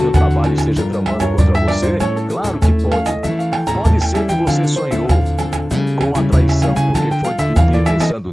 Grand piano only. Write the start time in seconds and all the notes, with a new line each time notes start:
Already playing: A5
0.15 F#5
1.08 E5
1.21 C#5
1.38 D5
1.55 E5
1.68 D5
1.83 C5
2.00 C#5
2.16 A4
2.92 F5
3.06 D#5
3.23 E5
3.39 F5
3.52 G5
3.67 A#5
3.84 A5
4.01 G5
4.14 E5
4.29 G5
4.47 F5
4.64 A4
4.76 C5
4.91 E5
5.05 E5
5.10 F5
6.49 E5
6.63 F5
6.76 G#5
6.95 A5
7.11 G5
7.25 F5
7.39 E5
7.57 F5
7.74 D5
7.86 E5
8.01 D#5